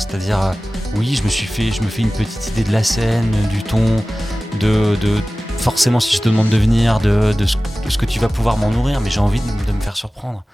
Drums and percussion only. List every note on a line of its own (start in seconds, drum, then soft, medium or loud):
0.09 kick loud
0.09 snare medium
0.09 closed hi-hat medium
0.09 tambourine medium
0.20 closed hi-hat medium
0.20 tambourine soft
0.31 snare medium
0.31 open hi-hat medium
0.42 closed hi-hat soft
0.42 tambourine medium
0.52 kick loud
0.52 snare medium
0.52 closed hi-hat medium
0.52 tambourine medium
0.63 closed hi-hat soft
0.63 tambourine soft
0.74 snare medium
0.74 open hi-hat loud
0.85 closed hi-hat soft
0.85 tambourine medium
0.96 kick loud
0.96 snare medium
0.96 closed hi-hat medium
0.96 tambourine medium
1.06 closed hi-hat soft
1.06 tambourine soft
1.17 snare medium
1.17 open hi-hat loud
1.28 closed hi-hat medium
1.28 tambourine medium
1.39 kick loud
1.39 snare medium
1.39 closed hi-hat medium
1.39 tambourine medium
1.50 closed hi-hat medium
1.50 tambourine soft
1.60 snare medium
1.60 open hi-hat loud
1.71 closed hi-hat medium
1.71 tambourine medium
1.82 kick loud
1.82 snare medium
1.82 closed hi-hat medium
1.82 tambourine medium
1.93 closed hi-hat medium
1.93 tambourine soft
2.04 snare medium
2.04 open hi-hat medium
2.14 closed hi-hat medium
2.14 tambourine medium
2.25 kick loud
2.25 snare medium
2.25 closed hi-hat medium
2.25 tambourine medium
2.36 closed hi-hat soft
2.36 tambourine soft
2.47 snare medium
2.47 open hi-hat loud
2.58 closed hi-hat medium
2.58 tambourine medium
2.68 kick loud
2.68 snare medium
2.68 closed hi-hat medium
2.68 tambourine medium
2.79 closed hi-hat medium
2.79 tambourine soft
2.90 snare medium
2.90 open hi-hat medium
3.01 closed hi-hat soft
3.01 tambourine medium
3.11 kick loud
3.11 snare loud
3.11 closed hi-hat loud
3.11 tambourine medium
3.22 snare medium
3.22 closed hi-hat medium
3.22 tambourine soft
3.33 snare loud
3.33 open hi-hat loud
3.44 snare medium
3.44 tambourine medium
3.55 kick loud
3.55 snare medium
3.55 closed hi-hat loud
3.55 tambourine medium
3.66 snare medium
3.66 closed hi-hat medium
3.66 tambourine soft
3.76 snare medium
3.76 open hi-hat medium
3.87 snare medium
3.87 closed hi-hat medium
3.87 tambourine medium
3.98 kick loud
3.98 snare loud
3.98 closed hi-hat loud
3.98 tambourine medium
4.09 snare medium
4.09 closed hi-hat medium
4.09 tambourine soft
4.19 snare loud
4.19 open hi-hat loud
4.30 snare medium
4.30 tambourine medium
4.41 kick loud
4.41 snare loud
4.41 closed hi-hat loud
4.41 tambourine medium
4.52 snare medium
4.52 closed hi-hat soft
4.52 tambourine soft
4.63 snare loud
4.63 open hi-hat medium
4.74 snare medium
4.74 closed hi-hat medium
4.74 tambourine medium
4.84 kick loud
4.84 snare loud
4.84 closed hi-hat loud
4.84 tambourine medium
4.95 snare medium
4.95 closed hi-hat medium
4.95 tambourine soft
5.06 snare loud
5.06 open hi-hat loud
5.17 snare medium
5.17 closed hi-hat medium
5.17 tambourine medium
5.27 kick loud
5.27 snare loud
5.27 closed hi-hat loud
5.27 tambourine medium
5.38 snare loud
5.38 closed hi-hat medium
5.38 tambourine soft
5.49 snare loud
5.49 open hi-hat medium
5.60 snare medium
5.60 closed hi-hat medium
5.60 tambourine medium
6.24 snare soft
6.35 snare medium
6.46 snare medium
6.57 kick loud
6.57 closed hi-hat loud
6.57 crash loud
6.57 tambourine medium
6.68 clap soft
6.68 closed hi-hat medium
6.68 tambourine soft
6.78 open hi-hat loud
6.89 cross-stick medium
6.89 closed hi-hat medium
6.89 tambourine medium
7.00 kick loud
7.00 clap loud
7.00 closed hi-hat loud
7.00 tambourine medium
7.11 cross-stick medium
7.11 closed hi-hat medium
7.11 tambourine soft
7.22 open hi-hat medium
7.32 closed hi-hat medium
7.32 tambourine medium
7.43 kick loud
7.43 closed hi-hat loud
7.43 tambourine medium
7.54 closed hi-hat medium
7.54 tambourine soft
7.65 open hi-hat loud
7.76 closed hi-hat medium
7.76 tambourine medium
7.86 kick loud
7.86 clap loud
7.86 closed hi-hat loud
7.86 tambourine medium
7.97 closed hi-hat medium
7.97 tambourine soft
8.08 open hi-hat medium
8.19 closed hi-hat medium
8.19 tambourine medium
8.29 kick loud
8.29 closed hi-hat loud
8.29 tambourine medium
8.40 cross-stick medium
8.40 closed hi-hat medium
8.40 tambourine soft
8.51 open hi-hat loud
8.62 cross-stick medium
8.62 tambourine medium
8.73 kick loud
8.73 clap loud
8.73 closed hi-hat medium
8.73 tambourine medium
8.83 closed hi-hat medium
8.83 tambourine soft
8.94 open hi-hat loud
9.05 closed hi-hat medium
9.05 tambourine medium
9.16 kick loud
9.16 closed hi-hat medium
9.16 tambourine medium
9.27 closed hi-hat medium
9.27 tambourine soft
9.37 open hi-hat loud
9.48 closed hi-hat medium
9.48 tambourine medium
9.59 kick loud
9.59 clap loud
9.59 closed hi-hat loud
9.59 tambourine medium
9.70 closed hi-hat medium
9.70 tambourine soft
9.81 open hi-hat medium